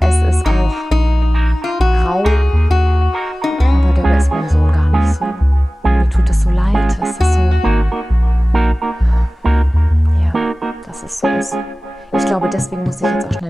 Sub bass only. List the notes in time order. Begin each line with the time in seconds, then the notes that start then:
0.00 D#2
0.45 G#1
0.91 A#1
1.80 A#1
2.25 C#2
2.53 D#2
2.69 D#2
3.60 C#2
4.05 C#2
4.50 D#2
5.40 C#2
5.85 B1
6.14 A#1
6.30 G#1
7.20 D#2
7.65 G#1
8.10 A#1
9.00 A#1
9.46 C#2
9.73 D#2
9.90 D#2